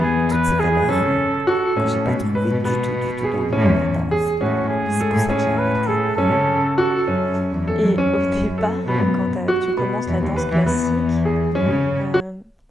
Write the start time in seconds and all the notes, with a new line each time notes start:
0.00 E2 B3 G#4
0.32 B4
0.59 G#4
0.89 F#2 C#4 A4
1.04 C#3
1.47 F#4 A4
1.77 A2 C#4
2.05 B2
2.21 G#2
2.35 B4
2.51 B2
2.65 B2 B3
3.24 G#4
3.53 A2 C#4
3.68 E2
4.11 G#4
4.41 A2 C#4 F#4
4.69 G#4
4.85 G#2
5.00 A4
5.15 A2
5.28 A2 C#4 G#4
5.58 B4
5.87 G#4 A4
6.16 F#2 C#4 A4
6.33 C#3
6.77 F#4 A4
7.07 F#2 C#4
7.52 E2
7.68 A4
7.82 F#3
7.97 F#2 C#4
8.58 A4
8.88 B2 B3
9.03 F#2
9.48 F#4
9.77 B2 B3
10.07 E2
10.22 D#2
10.36 B4
10.51 E3
10.66 E2 B3
11.25 G#4
11.55 F#2 C#4
11.71 C#3
12.14 F#4